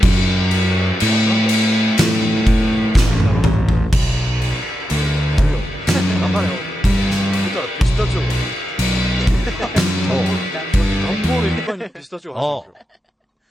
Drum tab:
CC |x-x-x-x-x-x-----|x-x-x-x-x-x-x-x-|x-x-x-x-x-x-x-x-|
SD |--------o---o---|--------o----o--|--------o-------|
T1 |-------------o--|----------------|----------------|
T2 |--------------o-|----------------|----------------|
FT |---------------o|----------------|----------------|
BD |o---------o-o---|o-----o-----o---|o-----o-----o---|